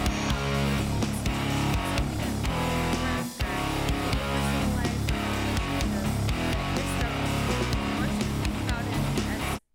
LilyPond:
<<
  \new Staff \with { instrumentName = "Distorted electric guitar" } { \clef bass \time 4/4 \key cis \minor \tempo 4 = 125 <cis, gis, cis>8 <cis gis cis'>4 <cis, gis,>8 <cis, gis,>8 <cis, gis, cis>4 <fis, cis fis>8 | <cis, gis,>8 <cis, gis,>8 <e, b, e>4. r8 <cis, gis, cis>4 | <cis, gis, cis>8 <cis gis cis'>4 <cis, gis,>8 <cis, gis,>8 <cis, gis, cis>4 <fis, cis fis>8 | <cis, gis,>8 <cis, gis,>8 <e, b, e>8 <fis, cis fis>4 <cis, gis, cis>4 <b, fis b>8 |
<cis, gis, cis>8 <cis, gis,>16 <cis, gis,>16 <cis, gis,>8 <cis, gis,>16 <cis, gis,>16 <cis, gis,>8 <cis, gis,>16 <cis, gis,>16 <cis, gis,>8 <cis, gis, cis>16 <cis, gis,>16 | }
  \new Staff \with { instrumentName = "Distorted electric guitar" } { \clef bass \time 4/4 \key cis \minor <cis, gis, cis>8 <cis gis cis'>4 <cis, gis,>8 <cis, gis,>8 <cis, gis, cis>4 <fis, cis fis>8 | <cis, gis,>8 <cis, gis,>8 <e, b, e>4. r8 <cis, gis, cis>4 | <cis, gis, cis>8 <cis gis cis'>4 <cis, gis,>8 <cis, gis,>8 <cis, gis, cis>4 <fis, cis fis>8 | <cis, gis,>8 <cis, gis,>8 <e, b, e>8 <fis, cis fis>4 <cis, gis, cis>4 <b, fis b>8 |
<cis, gis, cis>8 <cis, gis,>16 <cis, gis,>16 <cis, gis,>8 <cis, gis,>16 <cis, gis,>16 <cis, gis,>8 <cis, gis,>16 <cis, gis,>16 <cis, gis,>8 <cis, gis, cis>16 <cis, gis,>16 | }
  \new Staff \with { instrumentName = "Distorted electric guitar" } { \clef bass \time 4/4 \key cis \minor <cis, gis, cis>8 <cis gis cis'>4 <cis, gis,>8 <cis, gis,>8 <cis, gis, cis>4 <fis, cis fis>8 | <cis, gis,>8 <cis, gis,>8 <e, b, e>4. r8 <cis, gis, cis>4 | <cis, gis, cis>8 <cis gis cis'>4 <cis, gis,>8 <cis, gis,>8 <cis, gis, cis>4 <fis, cis fis>8 | <cis, gis,>8 <cis, gis,>8 <e, b, e>8 <fis, cis fis>4 <cis, gis, cis>4 <b, fis b>8 |
<cis, gis, cis>8 <cis, gis, cis>8 <cis, gis, cis>8 <cis, gis, cis>8 <cis, gis, cis>8 <cis, gis, cis>8 <cis, gis, cis>8 <cis, gis, cis>8 | }
  \new Staff \with { instrumentName = "Picked electric bass" } { \clef bass \time 4/4 \key cis \minor cis,,8 cis,4 cis,,8 cis,,8 cis,,4 fis,,8 | cis,,8 cis,,8 e,,4. r8 cis,,4 | cis,,8 cis,4 cis,,8 cis,,8 cis,,4 fis,,8 | cis,,8 cis,,8 e,,8 fis,,4 cis,,4 b,,8 |
cis,,8 cis,,8 cis,,8 cis,,8 cis,,8 fis,,8 cis,,8 cis,,8 | }
  \new DrumStaff \with { instrumentName = "Drums" } \drummode { \time 4/4 <cymc bd>8 <hho bd>8 hho8 hho8 <hho sn>8 <hho bd>8 hho8 <hho bd>8 | <hho bd>8 hho8 bd8 hho8 <hho sn>8 hho8 bd8 hho8 | <hho bd>8 bd8 hho8 hho8 <hho sn>8 <hho bd>8 hho8 <hho bd>8 | <hho bd>8 hho8 <hho bd>8 <hho bd>8 <hho sn>8 <hho bd>8 hho8 sn16 sn16 |
<hho bd>8 hho8 <hho sn>8 <hho bd>8 <hho bd>8 hho8 <hho sn>8 hho16 sn16 | }
>>